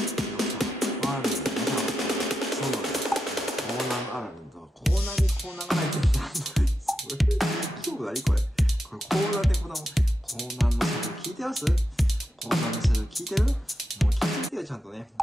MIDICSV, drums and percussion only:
0, 0, Header, 1, 2, 480
1, 0, Start_track
1, 0, Tempo, 425532
1, 1643, Time_signature, 4, 2, 24, 8
1, 16349, End_track
2, 0, Start_track
2, 0, Title_t, "Drums"
2, 85, Note_on_c, 9, 82, 57
2, 198, Note_off_c, 9, 82, 0
2, 204, Note_on_c, 9, 36, 103
2, 204, Note_on_c, 9, 38, 83
2, 204, Note_on_c, 9, 42, 75
2, 316, Note_off_c, 9, 36, 0
2, 317, Note_off_c, 9, 38, 0
2, 317, Note_off_c, 9, 42, 0
2, 444, Note_on_c, 9, 38, 83
2, 444, Note_on_c, 9, 42, 53
2, 557, Note_off_c, 9, 38, 0
2, 557, Note_off_c, 9, 42, 0
2, 565, Note_on_c, 9, 42, 36
2, 678, Note_off_c, 9, 42, 0
2, 684, Note_on_c, 9, 36, 92
2, 684, Note_on_c, 9, 38, 87
2, 684, Note_on_c, 9, 42, 81
2, 796, Note_off_c, 9, 36, 0
2, 796, Note_off_c, 9, 38, 0
2, 796, Note_off_c, 9, 42, 0
2, 924, Note_on_c, 9, 38, 87
2, 924, Note_on_c, 9, 42, 49
2, 924, Note_on_c, 9, 82, 54
2, 1037, Note_off_c, 9, 38, 0
2, 1037, Note_off_c, 9, 42, 0
2, 1037, Note_off_c, 9, 82, 0
2, 1164, Note_on_c, 9, 36, 92
2, 1164, Note_on_c, 9, 38, 90
2, 1164, Note_on_c, 9, 42, 79
2, 1276, Note_off_c, 9, 38, 0
2, 1276, Note_off_c, 9, 42, 0
2, 1277, Note_off_c, 9, 36, 0
2, 1404, Note_on_c, 9, 38, 86
2, 1404, Note_on_c, 9, 42, 44
2, 1444, Note_off_c, 9, 42, 0
2, 1444, Note_on_c, 9, 42, 60
2, 1484, Note_off_c, 9, 42, 0
2, 1484, Note_on_c, 9, 42, 72
2, 1516, Note_off_c, 9, 38, 0
2, 1525, Note_on_c, 9, 82, 52
2, 1596, Note_off_c, 9, 42, 0
2, 1637, Note_off_c, 9, 82, 0
2, 1644, Note_on_c, 9, 36, 100
2, 1644, Note_on_c, 9, 38, 88
2, 1644, Note_on_c, 9, 42, 79
2, 1757, Note_off_c, 9, 36, 0
2, 1757, Note_off_c, 9, 38, 0
2, 1757, Note_off_c, 9, 42, 0
2, 1764, Note_on_c, 9, 38, 76
2, 1877, Note_off_c, 9, 38, 0
2, 1884, Note_on_c, 9, 38, 93
2, 1884, Note_on_c, 9, 42, 53
2, 1996, Note_off_c, 9, 38, 0
2, 1996, Note_off_c, 9, 42, 0
2, 2005, Note_on_c, 9, 38, 82
2, 2005, Note_on_c, 9, 82, 58
2, 2118, Note_off_c, 9, 38, 0
2, 2118, Note_off_c, 9, 82, 0
2, 2124, Note_on_c, 9, 36, 101
2, 2124, Note_on_c, 9, 38, 89
2, 2124, Note_on_c, 9, 42, 78
2, 2236, Note_off_c, 9, 38, 0
2, 2236, Note_off_c, 9, 42, 0
2, 2237, Note_off_c, 9, 36, 0
2, 2244, Note_on_c, 9, 38, 82
2, 2357, Note_off_c, 9, 38, 0
2, 2363, Note_on_c, 9, 38, 94
2, 2363, Note_on_c, 9, 42, 54
2, 2476, Note_off_c, 9, 38, 0
2, 2476, Note_off_c, 9, 42, 0
2, 2485, Note_on_c, 9, 38, 81
2, 2485, Note_on_c, 9, 42, 36
2, 2597, Note_off_c, 9, 38, 0
2, 2597, Note_off_c, 9, 42, 0
2, 2604, Note_on_c, 9, 36, 98
2, 2604, Note_on_c, 9, 38, 92
2, 2604, Note_on_c, 9, 42, 77
2, 2716, Note_off_c, 9, 38, 0
2, 2716, Note_off_c, 9, 42, 0
2, 2717, Note_off_c, 9, 36, 0
2, 2724, Note_on_c, 9, 38, 86
2, 2837, Note_off_c, 9, 38, 0
2, 2843, Note_on_c, 9, 38, 92
2, 2843, Note_on_c, 9, 42, 51
2, 2956, Note_off_c, 9, 38, 0
2, 2956, Note_off_c, 9, 42, 0
2, 2964, Note_on_c, 9, 38, 84
2, 3077, Note_off_c, 9, 38, 0
2, 3083, Note_on_c, 9, 38, 98
2, 3083, Note_on_c, 9, 42, 81
2, 3084, Note_on_c, 9, 36, 97
2, 3196, Note_off_c, 9, 38, 0
2, 3196, Note_off_c, 9, 42, 0
2, 3197, Note_off_c, 9, 36, 0
2, 3204, Note_on_c, 9, 38, 84
2, 3317, Note_off_c, 9, 38, 0
2, 3324, Note_on_c, 9, 38, 93
2, 3324, Note_on_c, 9, 42, 46
2, 3324, Note_on_c, 9, 82, 80
2, 3364, Note_off_c, 9, 42, 0
2, 3364, Note_on_c, 9, 42, 63
2, 3404, Note_off_c, 9, 42, 0
2, 3404, Note_on_c, 9, 42, 82
2, 3436, Note_off_c, 9, 38, 0
2, 3436, Note_off_c, 9, 82, 0
2, 3445, Note_on_c, 9, 38, 87
2, 3516, Note_off_c, 9, 42, 0
2, 3558, Note_off_c, 9, 38, 0
2, 3564, Note_on_c, 9, 36, 102
2, 3564, Note_on_c, 9, 38, 100
2, 3564, Note_on_c, 9, 42, 86
2, 3677, Note_off_c, 9, 36, 0
2, 3677, Note_off_c, 9, 38, 0
2, 3677, Note_off_c, 9, 42, 0
2, 3685, Note_on_c, 9, 38, 82
2, 3798, Note_off_c, 9, 38, 0
2, 3804, Note_on_c, 9, 38, 100
2, 3804, Note_on_c, 9, 42, 52
2, 3917, Note_off_c, 9, 38, 0
2, 3917, Note_off_c, 9, 42, 0
2, 3925, Note_on_c, 9, 38, 94
2, 3925, Note_on_c, 9, 82, 53
2, 4038, Note_off_c, 9, 38, 0
2, 4038, Note_off_c, 9, 82, 0
2, 4044, Note_on_c, 9, 36, 105
2, 4044, Note_on_c, 9, 38, 101
2, 4044, Note_on_c, 9, 42, 81
2, 4157, Note_off_c, 9, 36, 0
2, 4157, Note_off_c, 9, 38, 0
2, 4157, Note_off_c, 9, 42, 0
2, 4165, Note_on_c, 9, 38, 87
2, 4278, Note_off_c, 9, 38, 0
2, 4284, Note_on_c, 9, 38, 106
2, 4284, Note_on_c, 9, 42, 54
2, 4397, Note_off_c, 9, 38, 0
2, 4397, Note_off_c, 9, 42, 0
2, 4405, Note_on_c, 9, 38, 89
2, 4405, Note_on_c, 9, 42, 37
2, 4518, Note_off_c, 9, 38, 0
2, 4518, Note_off_c, 9, 42, 0
2, 5484, Note_on_c, 9, 36, 126
2, 5484, Note_on_c, 9, 42, 80
2, 5484, Note_on_c, 9, 49, 97
2, 5597, Note_off_c, 9, 36, 0
2, 5597, Note_off_c, 9, 42, 0
2, 5597, Note_off_c, 9, 49, 0
2, 5605, Note_on_c, 9, 42, 54
2, 5718, Note_off_c, 9, 42, 0
2, 5845, Note_on_c, 9, 36, 105
2, 5845, Note_on_c, 9, 82, 54
2, 5958, Note_off_c, 9, 36, 0
2, 5958, Note_off_c, 9, 82, 0
2, 5964, Note_on_c, 9, 42, 79
2, 6077, Note_off_c, 9, 42, 0
2, 6085, Note_on_c, 9, 42, 51
2, 6198, Note_off_c, 9, 42, 0
2, 6325, Note_on_c, 9, 42, 36
2, 6438, Note_off_c, 9, 42, 0
2, 6445, Note_on_c, 9, 38, 117
2, 6445, Note_on_c, 9, 39, 94
2, 6445, Note_on_c, 9, 42, 84
2, 6558, Note_off_c, 9, 38, 0
2, 6558, Note_off_c, 9, 39, 0
2, 6558, Note_off_c, 9, 42, 0
2, 6566, Note_on_c, 9, 42, 38
2, 6679, Note_off_c, 9, 42, 0
2, 6685, Note_on_c, 9, 42, 52
2, 6798, Note_off_c, 9, 42, 0
2, 6805, Note_on_c, 9, 36, 60
2, 6918, Note_off_c, 9, 36, 0
2, 6925, Note_on_c, 9, 42, 84
2, 7038, Note_off_c, 9, 42, 0
2, 7165, Note_on_c, 9, 82, 78
2, 7278, Note_off_c, 9, 82, 0
2, 7286, Note_on_c, 9, 42, 60
2, 7399, Note_off_c, 9, 42, 0
2, 7404, Note_on_c, 9, 36, 127
2, 7405, Note_on_c, 9, 42, 76
2, 7517, Note_off_c, 9, 36, 0
2, 7518, Note_off_c, 9, 42, 0
2, 7526, Note_on_c, 9, 42, 49
2, 7639, Note_off_c, 9, 42, 0
2, 7765, Note_on_c, 9, 82, 54
2, 7878, Note_off_c, 9, 82, 0
2, 7885, Note_on_c, 9, 42, 77
2, 7997, Note_off_c, 9, 42, 0
2, 8006, Note_on_c, 9, 42, 53
2, 8118, Note_off_c, 9, 42, 0
2, 8124, Note_on_c, 9, 36, 109
2, 8237, Note_off_c, 9, 36, 0
2, 8245, Note_on_c, 9, 42, 34
2, 8358, Note_off_c, 9, 42, 0
2, 8364, Note_on_c, 9, 38, 125
2, 8364, Note_on_c, 9, 39, 96
2, 8364, Note_on_c, 9, 42, 80
2, 8477, Note_off_c, 9, 38, 0
2, 8477, Note_off_c, 9, 39, 0
2, 8477, Note_off_c, 9, 42, 0
2, 8485, Note_on_c, 9, 42, 38
2, 8598, Note_off_c, 9, 42, 0
2, 8604, Note_on_c, 9, 42, 49
2, 8604, Note_on_c, 9, 82, 48
2, 8717, Note_off_c, 9, 42, 0
2, 8717, Note_off_c, 9, 82, 0
2, 8844, Note_on_c, 9, 42, 80
2, 8957, Note_off_c, 9, 42, 0
2, 9205, Note_on_c, 9, 42, 56
2, 9205, Note_on_c, 9, 82, 49
2, 9318, Note_off_c, 9, 42, 0
2, 9318, Note_off_c, 9, 82, 0
2, 9324, Note_on_c, 9, 36, 127
2, 9325, Note_on_c, 9, 42, 75
2, 9437, Note_off_c, 9, 36, 0
2, 9437, Note_off_c, 9, 42, 0
2, 9446, Note_on_c, 9, 42, 46
2, 9558, Note_off_c, 9, 42, 0
2, 9685, Note_on_c, 9, 36, 118
2, 9686, Note_on_c, 9, 82, 50
2, 9798, Note_off_c, 9, 36, 0
2, 9798, Note_off_c, 9, 82, 0
2, 9805, Note_on_c, 9, 42, 77
2, 9918, Note_off_c, 9, 42, 0
2, 9925, Note_on_c, 9, 42, 47
2, 10038, Note_off_c, 9, 42, 0
2, 10166, Note_on_c, 9, 42, 37
2, 10279, Note_off_c, 9, 42, 0
2, 10284, Note_on_c, 9, 38, 127
2, 10284, Note_on_c, 9, 39, 94
2, 10284, Note_on_c, 9, 42, 76
2, 10397, Note_off_c, 9, 38, 0
2, 10397, Note_off_c, 9, 39, 0
2, 10397, Note_off_c, 9, 42, 0
2, 10405, Note_on_c, 9, 42, 37
2, 10518, Note_off_c, 9, 42, 0
2, 10524, Note_on_c, 9, 42, 48
2, 10637, Note_off_c, 9, 42, 0
2, 10645, Note_on_c, 9, 36, 66
2, 10758, Note_off_c, 9, 36, 0
2, 10764, Note_on_c, 9, 42, 77
2, 10877, Note_off_c, 9, 42, 0
2, 11004, Note_on_c, 9, 82, 77
2, 11117, Note_off_c, 9, 82, 0
2, 11125, Note_on_c, 9, 42, 55
2, 11238, Note_off_c, 9, 42, 0
2, 11244, Note_on_c, 9, 36, 127
2, 11244, Note_on_c, 9, 42, 74
2, 11356, Note_off_c, 9, 42, 0
2, 11357, Note_off_c, 9, 36, 0
2, 11365, Note_on_c, 9, 42, 47
2, 11478, Note_off_c, 9, 42, 0
2, 11605, Note_on_c, 9, 82, 53
2, 11718, Note_off_c, 9, 82, 0
2, 11724, Note_on_c, 9, 42, 71
2, 11837, Note_off_c, 9, 42, 0
2, 11845, Note_on_c, 9, 42, 50
2, 11958, Note_off_c, 9, 42, 0
2, 11964, Note_on_c, 9, 36, 113
2, 12077, Note_off_c, 9, 36, 0
2, 12085, Note_on_c, 9, 42, 34
2, 12198, Note_off_c, 9, 42, 0
2, 12204, Note_on_c, 9, 38, 127
2, 12204, Note_on_c, 9, 39, 88
2, 12204, Note_on_c, 9, 42, 77
2, 12317, Note_off_c, 9, 38, 0
2, 12317, Note_off_c, 9, 39, 0
2, 12317, Note_off_c, 9, 42, 0
2, 12325, Note_on_c, 9, 42, 35
2, 12438, Note_off_c, 9, 42, 0
2, 12444, Note_on_c, 9, 42, 51
2, 12444, Note_on_c, 9, 82, 50
2, 12557, Note_off_c, 9, 42, 0
2, 12557, Note_off_c, 9, 82, 0
2, 12684, Note_on_c, 9, 42, 73
2, 12796, Note_off_c, 9, 42, 0
2, 13045, Note_on_c, 9, 42, 55
2, 13045, Note_on_c, 9, 82, 48
2, 13157, Note_off_c, 9, 42, 0
2, 13157, Note_off_c, 9, 82, 0
2, 13164, Note_on_c, 9, 36, 122
2, 13164, Note_on_c, 9, 42, 76
2, 13277, Note_off_c, 9, 36, 0
2, 13277, Note_off_c, 9, 42, 0
2, 13285, Note_on_c, 9, 42, 47
2, 13397, Note_off_c, 9, 42, 0
2, 13525, Note_on_c, 9, 36, 109
2, 13525, Note_on_c, 9, 82, 56
2, 13638, Note_off_c, 9, 36, 0
2, 13638, Note_off_c, 9, 82, 0
2, 13644, Note_on_c, 9, 42, 75
2, 13757, Note_off_c, 9, 42, 0
2, 13765, Note_on_c, 9, 42, 48
2, 13878, Note_off_c, 9, 42, 0
2, 14004, Note_on_c, 9, 42, 34
2, 14117, Note_off_c, 9, 42, 0
2, 14123, Note_on_c, 9, 38, 120
2, 14123, Note_on_c, 9, 39, 85
2, 14123, Note_on_c, 9, 42, 74
2, 14236, Note_off_c, 9, 38, 0
2, 14236, Note_off_c, 9, 39, 0
2, 14236, Note_off_c, 9, 42, 0
2, 14244, Note_on_c, 9, 42, 36
2, 14357, Note_off_c, 9, 42, 0
2, 14364, Note_on_c, 9, 42, 49
2, 14477, Note_off_c, 9, 42, 0
2, 14485, Note_on_c, 9, 36, 63
2, 14598, Note_off_c, 9, 36, 0
2, 14604, Note_on_c, 9, 42, 74
2, 14717, Note_off_c, 9, 42, 0
2, 14844, Note_on_c, 9, 82, 75
2, 14956, Note_off_c, 9, 82, 0
2, 14965, Note_on_c, 9, 42, 57
2, 15078, Note_off_c, 9, 42, 0
2, 15084, Note_on_c, 9, 36, 123
2, 15084, Note_on_c, 9, 42, 75
2, 15197, Note_off_c, 9, 36, 0
2, 15197, Note_off_c, 9, 42, 0
2, 15205, Note_on_c, 9, 42, 46
2, 15318, Note_off_c, 9, 42, 0
2, 15445, Note_on_c, 9, 82, 58
2, 15558, Note_off_c, 9, 82, 0
2, 15564, Note_on_c, 9, 42, 76
2, 15677, Note_off_c, 9, 42, 0
2, 15685, Note_on_c, 9, 42, 52
2, 15798, Note_off_c, 9, 42, 0
2, 15804, Note_on_c, 9, 36, 104
2, 15917, Note_off_c, 9, 36, 0
2, 15925, Note_on_c, 9, 42, 35
2, 16038, Note_off_c, 9, 42, 0
2, 16044, Note_on_c, 9, 38, 116
2, 16044, Note_on_c, 9, 39, 86
2, 16044, Note_on_c, 9, 42, 81
2, 16157, Note_off_c, 9, 38, 0
2, 16157, Note_off_c, 9, 39, 0
2, 16157, Note_off_c, 9, 42, 0
2, 16165, Note_on_c, 9, 42, 38
2, 16278, Note_off_c, 9, 42, 0
2, 16284, Note_on_c, 9, 42, 48
2, 16284, Note_on_c, 9, 82, 51
2, 16349, Note_off_c, 9, 42, 0
2, 16349, Note_off_c, 9, 82, 0
2, 16349, End_track
0, 0, End_of_file